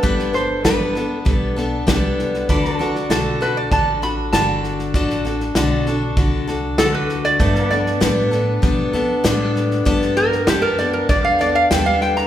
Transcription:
Already playing: pedal steel guitar A4 D5
0.03 upright bass G1, steel-string acoustic guitar G3 B3 D4 A4, resonator guitar played with a steel bar B4, kick, snare
0.19 snare
0.33 steel-string acoustic guitar D4 A4, resonator guitar played with a steel bar C5, snare
0.64 steel-string acoustic guitar G3 B3 D4 A4, resonator guitar played with a steel bar B4, kick, snare, hi-hat pedal
0.95 steel-string acoustic guitar B3 D4 A4, snare
1.25 upright bass B1, steel-string acoustic guitar G3 B3 D4 A4, kick, snare
1.56 steel-string acoustic guitar B3 D4 A4, snare
1.87 upright bass C2, steel-string acoustic guitar G3 B3 D4 A4, kick, snare, hi-hat pedal
2.19 snare
2.34 snare
2.49 upright bass D2, steel-string acoustic guitar D3 D4 F#4 A4, pedal steel guitar B4 D5, kick, snare
2.65 snare
2.75 pedal steel guitar A4
2.79 steel-string acoustic guitar D4 F#4 A4, snare
2.95 snare
3.10 upright bass B1, steel-string acoustic guitar D3 D4 F#4 A4, resonator guitar played with a steel bar A4, snare, hi-hat pedal
3.41 steel-string acoustic guitar D4 F#4 A4, resonator guitar played with a steel bar B4, snare
3.57 resonator guitar played with a steel bar D5
3.71 upright bass A1, steel-string acoustic guitar D3 D4 F#4 A4, resonator guitar played with a steel bar A5, kick, snare
4.02 steel-string acoustic guitar D4 F#4 A4, resonator guitar played with a steel bar B5, snare
4.33 upright bass G1, steel-string acoustic guitar D3 D4 F#4 A4, resonator guitar played with a steel bar A5, snare, hi-hat pedal
4.64 snare
4.79 snare
4.94 upright bass A1, steel-string acoustic guitar D3 D4 F#4 A4, kick, snare
5.10 snare
5.25 steel-string acoustic guitar D4 F#4 A4, snare
5.40 snare
5.55 upright bass B1, steel-string acoustic guitar D3 D4 F#4 A4, snare, hi-hat pedal
5.86 steel-string acoustic guitar D4 F#4 A4, snare
6.17 upright bass C2, steel-string acoustic guitar D3 D4 F#4 A4, kick, snare
6.47 steel-string acoustic guitar D4 F#4 A4, snare
6.78 upright bass D2, steel-string acoustic guitar D3 D4 F#4 A4, resonator guitar played with a steel bar A4, snare, hi-hat pedal
6.94 resonator guitar played with a steel bar B4
7.09 snare
7.25 resonator guitar played with a steel bar D5, snare
7.40 upright bass G2, steel-string acoustic guitar G3 B3 D4 A4, pedal steel guitar A3 D5, kick, snare
7.55 snare
7.65 pedal steel guitar B3
7.70 steel-string acoustic guitar B3 D4 A4, resonator guitar played with a steel bar D5, snare
7.86 snare
8.00 upright bass A2, steel-string acoustic guitar G3 B3 D4 A4, snare, hi-hat pedal
8.31 steel-string acoustic guitar B3 D4 A4, snare
8.62 upright bass B2, steel-string acoustic guitar G3 B3 D4 A4, kick, snare
8.93 steel-string acoustic guitar B3 D4 A4, muted upright bass stroke, snare
9.24 upright bass A2, steel-string acoustic guitar G3 B3 D4 A4, snare, hi-hat pedal
9.56 snare
9.71 snare
9.85 upright bass G2, steel-string acoustic guitar G3 B3 D4 A4, kick, snare
10.02 snare
10.17 steel-string acoustic guitar B3 D4, resonator guitar played with a steel bar A#4, snare
10.32 snare
10.47 upright bass F#2, steel-string acoustic guitar B3 D4 A4, resonator guitar played with a steel bar G4, snare, hi-hat pedal
10.62 resonator guitar played with a steel bar A#4
10.78 steel-string acoustic guitar B3 D4 A4, resonator guitar played with a steel bar D5, snare
10.93 resonator guitar played with a steel bar A#4
11.09 upright bass E2, steel-string acoustic guitar G3 B3 D4 A4, resonator guitar played with a steel bar D5, kick, snare
11.25 resonator guitar played with a steel bar F5
11.39 steel-string acoustic guitar B3 D4 A4, resonator guitar played with a steel bar D5, snare
11.55 resonator guitar played with a steel bar F5
11.71 upright bass D#2, steel-string acoustic guitar G3 B3 D4 A4, resonator guitar played with a steel bar G5, snare, hi-hat pedal
11.86 resonator guitar played with a steel bar F5
12.01 resonator guitar played with a steel bar G5, snare
12.17 resonator guitar played with a steel bar A#5, snare

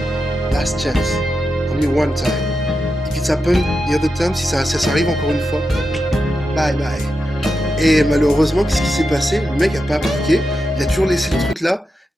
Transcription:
Already playing: fingered electric bass F1, tonewheel organ G#3 D#4 F4 C5, overdriven electric guitar C5
0.51 clean electric guitar D#3 G#3 C4, kick, closed hi-hat
0.94 fingered electric bass F1, clean electric guitar F2 D#3 G#3 C4, grand piano D#4 F4 G#4 C5, tonewheel organ D#4 F4 C5, overdriven electric guitar C5, kick, closed hi-hat
1.81 fingered electric bass F1, closed hi-hat
2.24 fingered electric bass C2, clean electric guitar D#3 G#3 C4, overdriven electric guitar D#5, snare, closed hi-hat
2.67 clean electric guitar F2 D#3 G#3 C4
3.10 fingered electric bass C2, closed hi-hat
3.54 fingered electric bass F1, clean electric guitar F2 D#3 G#3 C4, overdriven electric guitar G#5, kick, closed hi-hat
4.40 closed hi-hat
4.82 fingered electric bass F1, clean electric guitar D#3 G#3 C4, overdriven electric guitar D#5, closed hi-hat
4.86 snare
5.29 overdriven electric guitar C5
5.70 clean electric guitar D#3 G#3 C4, overdriven electric guitar C5, kick, snare, closed hi-hat
6.11 fingered electric bass C#2, clean electric guitar C#3 F3 G#3 C4, tonewheel organ G#3 C#4 F4 C5, grand piano D#4 F4 G#4 C5, kick, closed hi-hat
6.99 fingered electric bass C#2, closed hi-hat
7.42 fingered electric bass G#1, clean electric guitar F3 G#3 C4, overdriven electric guitar D#5, snare, closed hi-hat
7.84 clean electric guitar C#3 F3 G#3 C4
8.30 fingered electric bass G#1, closed hi-hat
8.72 fingered electric bass C#2, clean electric guitar C#3 F3 G#3 C4, kick, closed hi-hat
8.76 overdriven electric guitar F5
9.59 closed hi-hat
10.01 fingered electric bass C#2, clean electric guitar F3 G#3 C4, overdriven electric guitar D#5, snare, closed hi-hat
10.87 clean electric guitar F3 G#3 C4, kick, closed hi-hat
11.31 fingered electric bass C2, clean electric guitar C3 E3 A#3 C#4, tonewheel organ F3 B3 D4 C#5, grand piano E4 G4 A#4 C#5, overdriven electric guitar E5, kick, closed hi-hat

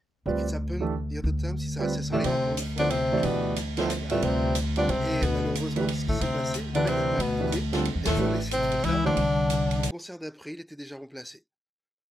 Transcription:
0.26 upright bass D2, grand piano G3 C4 F4 B4 D5
0.80 grand piano E3 A3 D4 G4 A4
1.24 upright bass D2
1.79 grand piano G3 C4 F4 B4 D5
2.11 bass clarinet A2, grand piano E3 A3 D4 G4 D5, tenor saxophone A3
2.23 upright bass D2, bass clarinet C3, tenor saxophone C4, ride
2.57 hi-hat pedal, ride
2.78 bass clarinet D3, grand piano F3 B3 E4 A4 C5, tenor saxophone D4, ride
2.90 bass clarinet C3, tenor saxophone C4, ride
3.12 grand piano E3 A3 D4 G4 D5
3.23 upright bass D2, bass clarinet B2, tenor saxophone B3, ride
3.56 hi-hat pedal, ride
3.77 grand piano F3 B3 E4 A4 C5, snare, ride
3.90 hi-hat pedal, ride
4.10 bass clarinet A2, grand piano G3 C4 F4 B4 D5, tenor saxophone A3, ride
4.22 upright bass D2, bass clarinet C3, tenor saxophone C4, ride
4.55 hi-hat pedal, ride
4.76 bass clarinet D3, grand piano G3 C4 F4 B4 D5, tenor saxophone D4, ride
4.88 upright bass C#2, bass clarinet C3, tenor saxophone C4, ride
5.21 upright bass D2, bass clarinet B2, tenor saxophone B3, ride
5.55 hi-hat pedal, ride
5.76 grand piano E3 A3 D4 G4 B4, ride
5.88 ride
6.08 bass clarinet A2, tenor saxophone A3, kick
6.20 upright bass D2, bass clarinet C3, tenor saxophone C4, ride
6.54 hi-hat pedal, ride
6.74 bass clarinet D3, grand piano E3 A3 D4 G4 B4, tenor saxophone D4, ride
6.87 bass clarinet C3, tenor saxophone C4, ride
7.18 upright bass D2, bass clarinet B2, tenor saxophone B3, ride
7.40 grand piano E3 A3 D4 G4 B4
7.52 hi-hat pedal, ride
7.73 grand piano D3 G3 C4 F4 A4, snare, ride
7.85 ride
7.95 upright bass E2
8.05 upright bass D#2, bass clarinet A2, tenor saxophone A3, snare, ride
8.17 upright bass A1, grand piano E3 A3 D4 G4 B4
8.51 bass clarinet C3, tenor saxophone C4, hi-hat pedal, ride
8.72 ride
8.84 upright bass C#2, bass clarinet E3, tenor saxophone E4, ride
9.04 bass clarinet D3, grand piano E3 A3 D4 G4 C5, tenor saxophone D4
9.16 upright bass C2, ride
9.50 hi-hat pedal, ride
9.71 ride
9.83 hi-hat pedal, ride

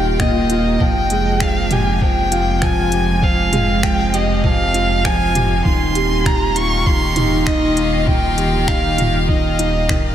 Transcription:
Already playing: analog synth bass D#1, string quartet D#3 A#3 G4 F5, upright piano D#3 G3 A#3 F4, violin G5, swell
0.20 upright piano A#3, violin D#5, finger snap, kick, mid tom
0.50 upright piano D#4, closed hi-hat
0.80 analog synth bass F1, upright piano F3, string quartet F3, violin G5, kick, mid tom
1.10 upright piano G#3, closed hi-hat
1.21 string quartet C4
1.40 upright piano F3, violin F5, finger snap, kick
1.65 string quartet G#3
1.71 upright piano G4, violin G#5, closed hi-hat, mid tom
2.01 upright piano F3, violin G5, kick
2.32 upright piano F4, closed hi-hat
2.62 upright piano F3, violin G#5, finger snap, kick, mid tom
2.92 upright piano G4, closed hi-hat
3.22 upright piano F3, violin F5, kick
3.53 upright piano G#3, closed hi-hat, mid tom
3.83 upright piano F3, violin G5, finger snap, kick
4.14 upright piano G4, violin D#5, closed hi-hat
4.44 upright piano F3, violin F5, kick, mid tom
4.74 upright piano F4, closed hi-hat
5.04 upright piano F3, violin G#5, finger snap, kick
5.35 upright piano G4, closed hi-hat, mid tom
5.65 analog synth bass D#1, upright piano D#3, string quartet D#3, violin C6, kick
5.82 string quartet G4
5.89 string quartet A#3
5.95 upright piano G3, closed hi-hat
6.25 upright piano D#3, violin A#5, finger snap, kick, mid tom
6.56 upright piano F4, violin C#6, closed hi-hat
6.63 string quartet F5
6.86 upright piano D#3, violin C6, kick
7.16 upright piano D#4, closed hi-hat, mid tom
7.46 upright piano D#3, violin D#5, finger snap, kick
7.77 upright piano F4, closed hi-hat
8.07 upright piano D#3, violin G5, kick, mid tom
8.37 upright piano G3, closed hi-hat
8.68 upright piano D#3, violin F5, finger snap, kick
8.98 upright piano F4, closed hi-hat, mid tom
9.27 upright piano D#3, violin D#5, kick
9.59 upright piano D#4, closed hi-hat
9.89 upright piano D#3, finger snap, kick, mid tom

